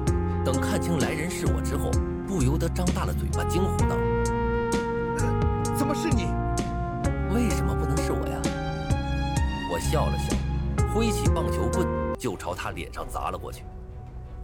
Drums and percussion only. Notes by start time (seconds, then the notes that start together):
0.07 kick, closed hi-hat
0.54 closed hi-hat
1.00 snare, closed hi-hat
1.46 kick, closed hi-hat
1.93 kick, closed hi-hat
2.40 closed hi-hat
2.87 snare, closed hi-hat
3.33 closed hi-hat
3.79 kick, closed hi-hat
4.25 closed hi-hat
4.72 snare, closed hi-hat
5.19 closed hi-hat
5.42 kick
5.65 closed hi-hat
6.11 kick, closed hi-hat
6.58 snare, closed hi-hat
7.04 kick, closed hi-hat
7.50 closed hi-hat
7.97 closed hi-hat
8.44 snare, closed hi-hat
8.90 kick, closed hi-hat
9.37 kick, closed hi-hat
9.84 closed hi-hat
10.30 snare, closed hi-hat
10.78 kick, closed hi-hat
11.25 kick, closed hi-hat
11.73 closed hi-hat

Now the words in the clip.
等看清来人是我之后，不由得张大了嘴巴，惊呼道：“呃，怎么是你？为什么不能是我呀？”我笑了笑，挥起棒球棍就朝他脸上砸了过去。